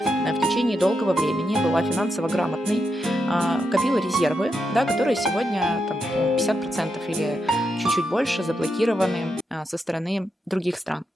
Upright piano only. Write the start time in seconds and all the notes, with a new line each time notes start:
0.06 G#5
0.42 A#5
1.17 C6
1.55 G#5
3.77 C6
4.14 C#6
4.88 F5
5.17 F5
5.25 G5
5.62 G#5
7.49 A#5
7.85 D6